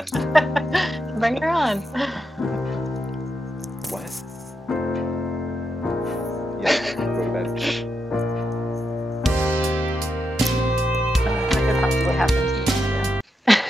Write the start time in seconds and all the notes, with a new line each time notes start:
0.12 D#2 D#3 C4 D#4 G4 A#4
0.18 C5
2.39 C2 C3 C4 E4 G4
2.44 A#4 C5
4.68 F1 F2 C4 D#4 F4 A4 C5
5.83 A#1 A#2 C4 D#4 F4 G#4 A#4
6.98 A#1 A#2 A#3 D#4 G4 A#4 D5
7.07 D#5
8.11 A#1 A#2 A#3 D4 F4 A#4 D5
9.24 D#2 D#3 C4 G4 A#4 D#5, kick, crash
9.28 A#3 C5
9.64 closed hi-hat
10.02 A#4, closed hi-hat
10.39 A#1 G4 C5, snare, closed hi-hat
10.78 closed hi-hat
11.15 E4 G4 A#4, kick, closed hi-hat
11.50 C2 C3 C4 E4 G4, kick, closed hi-hat
11.55 A#4 C5
11.91 closed hi-hat
12.28 A#4, kick, snare, closed hi-hat
12.66 G1 A#3 E4 G4, snare, closed hi-hat
13.04 closed hi-hat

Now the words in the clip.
Bring her on. What? Yeah, go to bed. That could possibly happen to me too.